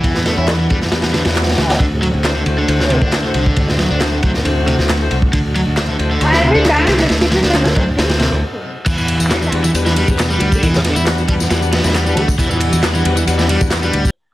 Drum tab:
CC |--------------------------------|--------------------------------|--------------------------------|--------------------------------|
RD |x---x---x---x---x-x-x-x-xxxxx-x-|x---x---x---x---x---x---x---x---|x---x---x---x---x---x---x---x---|x---x---x---x---x-------x---x-x-|
TB |--------------------------------|--------------------------------|--------------------------------|--------------------------------|
CP |--------x---------------x-------|--------x---------------x-------|--------x---------------x-------|--------x---------------x-------|
SD |--o-o---o-----o-o-o-o-o-ooooo-o-|--------o---------o-----o-------|--o-o---o-----o-------o-o-------|--------o---------o-----o---o-o-|
BD |o-----------o-------------------|o---------------------o-------o-|o-----------o-----------------o-|o-------------------------------|

CC |--------------------------------|x-------------------------------|--------------------------------|--------------------------------|
RD |x-x-x-x-x-x-x---x-x-x-----------|x---x---x---x---x---x---x---x---|x---x---x---x---x---xxxxx---x---|x---x---x---x---x---x---x---x---|
TB |--------------------------------|x-x---x-x-x---x-x-x---x-x-x---x-|x-x---x-x-x---x-x-x---x-x-x---x-|x-x---x-x-x---x-x-x---x-x-x---x-|
CP |--------x-----------------------|--------x---------------x-------|--------x---------------x-------|--------x---------------x-------|
SD |o-o-o-o-o-o-----o-o-o-----------|--------o---------o-----o-------|--o-o---o-----o-o---ooooo-------|--------o---------o-----o-------|
BD |------------o-------------------|o---------------------o-------o-|o-----------o-----------------o-|o---------------------o-------o-|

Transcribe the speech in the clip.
a gente só falava coisas com relação a ah, a gente vai fazer um amigo secreto, a gente vai fazer um, é, entre os perfis, nesse sentido. Ah, é verdade, eu fiquei pensando, eu tenho um grupo? Verdade. Sim, a gente tem, só que tem um tempo que a gente não conversou por causa disso, né? Mas assim, o último que a gente